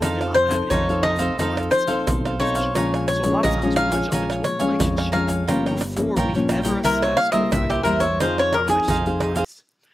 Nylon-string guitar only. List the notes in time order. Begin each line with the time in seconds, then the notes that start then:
0.02 F3 C4 D#4 A4
0.51 C4 D#4 A4
0.71 C3
0.89 C4 D#4 A4
1.19 C4 D#4 A4
1.39 F3 C4 D#4 A4
1.87 C4 D#4 A4
2.40 C4 D#4 A4
2.75 A#2 F3 G#3 C#4
3.24 F3 G#3 C#4
3.44 F2
3.62 F3 G#3 C#4
3.92 F3 G#3 C#4
4.12 A#2 F3 G#3 C#4
4.60 F3 G#3 C#4
4.80 F2
5.13 F3 G#3 C#4
5.49 G2 F3 A#3 C#4
5.97 F3 A#3 C#4
6.17 G2
6.35 F3 A#3 C#4
6.64 G3 A#3 E4
6.85 C3
7.33 G3 A#3 E4
7.53 G2
7.84 G3 A#3 E4
8.21 F3 C4 D#4 G#4
8.68 C4 D#4 G#4
8.88 C3
9.06 C4 D#4 G#4
9.36 C4 D#4 G#4